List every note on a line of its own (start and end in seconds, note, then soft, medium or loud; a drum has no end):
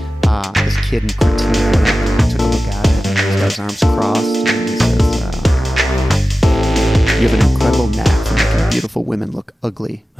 0.00 0.22 D2 loud
0.23 kick loud
0.23 closed hi-hat soft
0.44 closed hi-hat soft
0.56 1.19 G1 loud
0.56 clap loud
0.56 closed hi-hat medium
0.76 clap soft
1.09 closed hi-hat medium
1.21 2.17 G1 loud
1.21 2.34 A#3 medium
1.21 2.34 D4 medium
1.21 2.34 F4 medium
1.21 2.34 A4 medium
1.21 kick loud
1.21 open hi-hat soft
1.41 open hi-hat soft
1.54 snare soft
1.54 open hi-hat medium
1.73 kick loud
1.73 open hi-hat soft
1.87 clap loud
1.87 open hi-hat soft
2.06 open hi-hat soft
2.19 2.82 A#1 loud
2.19 kick medium
2.19 open hi-hat medium
2.39 2.54 A#3 medium
2.39 2.54 D4 medium
2.39 2.54 F4 medium
2.39 2.54 A4 medium
2.39 open hi-hat soft
2.52 open hi-hat soft
2.72 open hi-hat soft
2.84 3.01 G1 loud
2.84 kick loud
2.84 open hi-hat medium
3.04 3.48 G2 medium
3.04 open hi-hat soft
3.17 clap loud
3.17 open hi-hat soft
3.37 open hi-hat soft
3.40 open hi-hat soft
3.44 open hi-hat soft
3.47 open hi-hat soft
3.50 open hi-hat medium
3.55 open hi-hat soft
3.64 open hi-hat soft
3.69 open hi-hat soft
3.82 4.95 A#3 medium
3.82 4.95 D4 medium
3.82 4.95 F4 medium
3.82 4.95 A4 medium
3.82 kick loud
3.82 open hi-hat soft
4.02 open hi-hat soft
4.15 snare soft
4.15 open hi-hat medium
4.34 open hi-hat soft
4.47 clap loud
4.47 open hi-hat soft
4.67 open hi-hat soft
4.80 5.44 A#1 loud
4.80 open hi-hat medium
5.00 5.15 A#3 medium
5.00 5.15 D4 medium
5.00 5.15 F4 medium
5.00 5.15 A4 medium
5.00 kick medium
5.00 open hi-hat soft
5.13 open hi-hat soft
5.33 open hi-hat soft
5.45 6.08 C2 loud
5.45 kick loud
5.45 open hi-hat medium
5.65 open hi-hat soft
5.78 clap loud
5.78 open hi-hat soft
5.98 open hi-hat soft
6.10 6.41 G1 loud
6.10 open hi-hat medium
6.30 open hi-hat soft
6.43 7.39 A1 loud
6.43 7.56 C4 medium
6.43 7.56 E4 medium
6.43 7.56 G4 medium
6.43 7.56 A4 medium
6.43 kick loud
6.43 open hi-hat soft
6.63 open hi-hat soft
6.76 snare soft
6.76 open hi-hat medium
6.95 kick loud
6.95 open hi-hat soft
7.08 clap loud
7.08 open hi-hat soft
7.28 open hi-hat soft
7.41 7.86 C2 loud
7.41 kick medium
7.41 open hi-hat medium
7.61 7.76 C4 medium
7.61 7.76 E4 medium
7.61 7.76 G4 medium
7.61 7.76 A4 medium
7.61 open hi-hat soft
7.73 open hi-hat soft
7.86 8.04 B1 loud
7.93 open hi-hat soft
8.06 8.23 A1 loud
8.06 kick loud
8.06 open hi-hat medium
8.26 8.69 A1 loud
8.26 open hi-hat soft
8.38 clap loud
8.38 open hi-hat soft
8.58 open hi-hat soft
8.71 open hi-hat medium